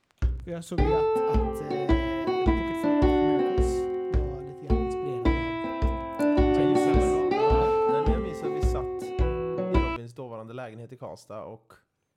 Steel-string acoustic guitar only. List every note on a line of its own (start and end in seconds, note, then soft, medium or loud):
0.78 1.31 D3 medium
0.78 1.45 A4 medium
1.15 2.83 C4 soft
1.34 1.86 A3 medium
1.45 1.70 G4 medium
1.70 1.82 F#4 medium
1.89 2.42 A2 medium
1.89 2.26 E4 medium
2.27 2.46 F#4 medium
2.46 2.98 A3 medium
2.46 3.02 E4 medium
2.83 3.39 D4 medium
3.02 3.54 D3 medium
3.02 4.69 F#4 medium
3.39 5.28 C4 soft
3.58 4.10 A3 medium
4.14 4.66 A2 medium
4.70 5.22 A3 medium
4.70 5.25 F#4 soft
5.25 5.78 D3 medium
5.25 6.37 E4 loud
5.64 6.19 C4 soft
5.82 6.34 A3 medium
6.19 6.94 D4 medium
6.37 6.91 A2 medium
6.37 6.74 F#4 medium
6.75 7.31 F#4 loud
6.96 7.47 A3 medium
6.96 7.49 C4 soft
7.31 8.09 A4 medium
7.51 8.03 D3 medium
7.51 7.87 C4 medium
7.88 9.73 C4 soft
8.07 8.59 A3 medium
8.07 8.43 G4 medium
8.44 9.00 F#4 soft
8.63 9.15 A2 medium
9.02 9.74 F#4 medium
9.20 9.56 E3 medium
9.58 9.76 F#3 medium
9.74 9.96 G2 medium
9.74 9.96 E4 medium